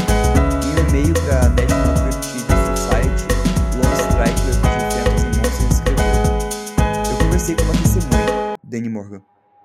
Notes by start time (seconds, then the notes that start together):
Already playing: G#3 G#4 B4 D#5 F#5
0.08 G#1 G#3 G#4 B4 D#5 F#5, open hi-hat, shaker
0.24 B1, shaker
0.34 C#2 C#3 C#4 B4 D#5 E5, kick, shaker
0.51 shaker
0.62 open hi-hat, shaker
0.77 C#2, cross-stick, shaker
0.89 kick, shaker
1.04 E2, shaker
1.15 cross-stick, open hi-hat, shaker
1.31 C#2, shaker
1.42 C#2, kick, shaker
1.58 B1, cross-stick, shaker
1.68 C#3 C#4 B4 D#5 E5, kick, open hi-hat, shaker
1.85 C#2, shaker
1.96 kick, shaker
2.12 shaker
2.23 open hi-hat, shaker
2.38 shaker
2.49 F#1 F#3 C#4 G#4 B4 E5, kick, shaker
2.65 shaker
2.76 open hi-hat, shaker
2.91 F#1, cross-stick, shaker
3.03 kick, shaker
3.19 shaker
3.30 F#1, cross-stick, open hi-hat, shaker
3.45 snare, shaker
3.56 kick, shaker
3.72 shaker
3.83 G#1 F#3 C#4 G#4 B4 D#5, kick, open hi-hat, shaker
3.92 E5
3.99 cross-stick, shaker
4.10 F#1, kick, shaker
4.26 snare, shaker
4.37 F#1, open hi-hat, shaker
4.52 G#1, shaker
4.63 G#1 G#3 G#4 B4 D#5 F#5, kick, shaker
4.79 shaker
4.91 open hi-hat, shaker
5.06 G#1, cross-stick, shaker
5.17 kick, shaker
5.33 B1, shaker
5.44 cross-stick, open hi-hat, shaker
5.60 G#1, shaker
5.71 G#1, kick, shaker
5.86 F#1, cross-stick, shaker
5.97 G#3 G#4 B4 D#5 F#5, kick, open hi-hat, shaker
6.13 G#1, shaker
6.24 kick, shaker
6.40 shaker
6.51 open hi-hat, shaker
6.67 shaker
6.78 G#1 G#3 G#4 B4 D#5 G#5, kick, shaker
6.94 shaker
7.05 open hi-hat, shaker
7.20 G#1, cross-stick, shaker
7.32 kick, shaker
7.47 shaker
7.58 G#1, cross-stick, open hi-hat, shaker
7.74 snare, shaker
7.85 G#2, kick, shaker
8.01 shaker
8.11 G#1 G#3 G#4 B4 D#5 G#5, kick, open hi-hat, shaker
8.28 cross-stick, shaker